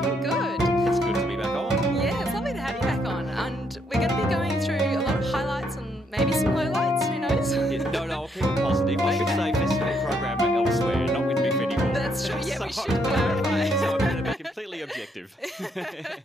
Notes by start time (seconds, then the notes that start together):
Already playing: C3
0.03 C#4
0.18 darbuka ka
0.31 E4, darbuka ka
0.46 darbuka ka
0.58 C2 F4, frame drum, darbuka dum
0.87 darbuka tek, frame drum
1.01 E4, darbuka ka
1.14 C#4, darbuka tek, frame drum
1.42 C4, darbuka ka
1.57 darbuka ka
1.70 C2 C#4, darbuka dum, frame drum
1.77 E4
1.83 C#4, darbuka ka
1.98 A#1, darbuka dum, frame drum
2.11 C4
2.26 A#3
2.54 darbuka ka
2.68 A#3, darbuka ka
2.81 C2 C4, darbuka dum, frame drum
2.96 darbuka ka
3.10 darbuka tek, frame drum
3.24 darbuka ka
3.38 darbuka tek, frame drum
3.80 darbuka ka
3.94 C2 A#3 A#4, darbuka dum, frame drum
4.08 C4 C5, darbuka ka
4.22 G2, darbuka dum, frame drum
4.43 F5
4.48 D#4 D#5
4.79 C#4
4.93 darbuka ka
4.97 C#4 C#5
5.06 C2 C4 C5, darbuka dum, frame drum
5.21 darbuka ka
5.34 darbuka tek, frame drum
5.63 darbuka tek, frame drum
5.91 darbuka ka
6.17 C2 C#4 C#5, darbuka dum, frame drum
6.32 D#4 D#5, darbuka ka
6.46 C3, frame drum, darbuka dum
6.74 F4 F5
7.01 D#4
7.16 darbuka ka
7.29 C2 C#4 C#5, frame drum, darbuka dum
7.36 D#5
7.44 C#5, darbuka ka
7.57 frame drum
7.73 C#5
7.85 darbuka tek, frame drum
8.13 darbuka ka
8.41 C2 C4 C5, darbuka dum, frame drum
8.55 C#4 C#5, darbuka ka
8.69 G2, darbuka dum, frame drum
8.96 F4 F5
9.19 F4
9.25 D#4, darbuka ka
9.40 darbuka ka
9.53 C2 C#4 C#5, frame drum, darbuka dum
9.67 D#4 D#5, darbuka ka
9.81 darbuka tek, frame drum
10.09 G4 G5, darbuka tek, frame drum
10.38 F4 F5, darbuka ka
10.65 C2 A#3 A#4, frame drum, darbuka dum
10.81 C4 C5, darbuka ka
10.94 C3, frame drum, darbuka dum
11.08 C#4 C#5
11.36 D#4, darbuka ka
11.51 C#4
11.64 darbuka ka
11.71 A#3 C#5
11.77 C2 C4 C5, darbuka dum, frame drum
12.05 darbuka tek, frame drum
12.19 darbuka ka
12.32 darbuka tek, frame drum
12.60 darbuka ka
12.73 darbuka ka
12.88 C2 A#3 A#4, darbuka dum, frame drum
13.02 C4, darbuka ka
13.10 C#4
13.16 G2 C4, darbuka dum, frame drum
13.44 D#4 D#5
13.71 C#4 C#5, darbuka ka
13.85 darbuka ka
13.99 C2 C4 C5, darbuka dum, frame drum
14.14 darbuka ka
14.28 darbuka tek, frame drum